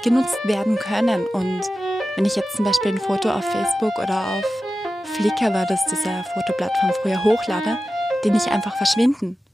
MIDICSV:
0, 0, Header, 1, 2, 480
1, 0, Start_track
1, 0, Key_signature, -3, "minor"
1, 0, Tempo, 821918
1, 1045, Time_signature, 4, 2, 24, 8
1, 3438, Tempo, 803213
1, 5334, End_track
2, 0, Start_track
2, 0, Title_t, "Violin"
2, 0, Program_c, 0, 40
2, 0, Note_on_c, 0, 68, 58
2, 72, Note_on_c, 0, 65, 65
2, 75, Note_off_c, 0, 68, 0
2, 193, Note_on_c, 0, 74, 69
2, 195, Note_off_c, 0, 65, 0
2, 318, Note_off_c, 0, 74, 0
2, 322, Note_on_c, 0, 72, 59
2, 441, Note_off_c, 0, 72, 0
2, 447, Note_on_c, 0, 74, 65
2, 564, Note_on_c, 0, 72, 75
2, 566, Note_off_c, 0, 74, 0
2, 682, Note_off_c, 0, 72, 0
2, 684, Note_on_c, 0, 70, 60
2, 803, Note_on_c, 0, 68, 64
2, 805, Note_off_c, 0, 70, 0
2, 922, Note_off_c, 0, 68, 0
2, 926, Note_on_c, 0, 67, 60
2, 1040, Note_on_c, 0, 66, 76
2, 1046, Note_off_c, 0, 67, 0
2, 1160, Note_off_c, 0, 66, 0
2, 1168, Note_on_c, 0, 74, 66
2, 1285, Note_on_c, 0, 72, 57
2, 1286, Note_off_c, 0, 74, 0
2, 1402, Note_off_c, 0, 72, 0
2, 1406, Note_on_c, 0, 74, 54
2, 1518, Note_on_c, 0, 71, 75
2, 1525, Note_off_c, 0, 74, 0
2, 1638, Note_off_c, 0, 71, 0
2, 1639, Note_on_c, 0, 69, 68
2, 1757, Note_on_c, 0, 67, 60
2, 1760, Note_off_c, 0, 69, 0
2, 1875, Note_off_c, 0, 67, 0
2, 1878, Note_on_c, 0, 66, 60
2, 1990, Note_on_c, 0, 65, 79
2, 1997, Note_off_c, 0, 66, 0
2, 2110, Note_off_c, 0, 65, 0
2, 2122, Note_on_c, 0, 79, 67
2, 2238, Note_off_c, 0, 79, 0
2, 2242, Note_on_c, 0, 77, 57
2, 2353, Note_on_c, 0, 79, 63
2, 2355, Note_off_c, 0, 77, 0
2, 2465, Note_on_c, 0, 75, 78
2, 2473, Note_off_c, 0, 79, 0
2, 2586, Note_off_c, 0, 75, 0
2, 2586, Note_on_c, 0, 72, 65
2, 2710, Note_on_c, 0, 68, 71
2, 2711, Note_off_c, 0, 72, 0
2, 2830, Note_on_c, 0, 65, 57
2, 2832, Note_off_c, 0, 68, 0
2, 2956, Note_on_c, 0, 63, 70
2, 2958, Note_off_c, 0, 65, 0
2, 3080, Note_off_c, 0, 63, 0
2, 3089, Note_on_c, 0, 79, 66
2, 3204, Note_on_c, 0, 77, 64
2, 3207, Note_off_c, 0, 79, 0
2, 3320, Note_off_c, 0, 77, 0
2, 3326, Note_on_c, 0, 79, 60
2, 3434, Note_on_c, 0, 63, 68
2, 3441, Note_off_c, 0, 79, 0
2, 3552, Note_off_c, 0, 63, 0
2, 3554, Note_on_c, 0, 80, 62
2, 3673, Note_on_c, 0, 77, 64
2, 3674, Note_off_c, 0, 80, 0
2, 3791, Note_off_c, 0, 77, 0
2, 3798, Note_on_c, 0, 72, 66
2, 3914, Note_on_c, 0, 79, 80
2, 3917, Note_off_c, 0, 72, 0
2, 4033, Note_off_c, 0, 79, 0
2, 4037, Note_on_c, 0, 72, 70
2, 4155, Note_on_c, 0, 80, 69
2, 4158, Note_off_c, 0, 72, 0
2, 4276, Note_off_c, 0, 80, 0
2, 4283, Note_on_c, 0, 77, 68
2, 4400, Note_on_c, 0, 63, 79
2, 4403, Note_off_c, 0, 77, 0
2, 4519, Note_off_c, 0, 63, 0
2, 4523, Note_on_c, 0, 80, 63
2, 4641, Note_on_c, 0, 77, 73
2, 4643, Note_off_c, 0, 80, 0
2, 4759, Note_off_c, 0, 77, 0
2, 4761, Note_on_c, 0, 72, 64
2, 4882, Note_off_c, 0, 72, 0
2, 4883, Note_on_c, 0, 65, 76
2, 5000, Note_off_c, 0, 65, 0
2, 5007, Note_on_c, 0, 80, 72
2, 5123, Note_off_c, 0, 80, 0
2, 5129, Note_on_c, 0, 79, 71
2, 5242, Note_off_c, 0, 79, 0
2, 5246, Note_on_c, 0, 80, 67
2, 5334, Note_off_c, 0, 80, 0
2, 5334, End_track
0, 0, End_of_file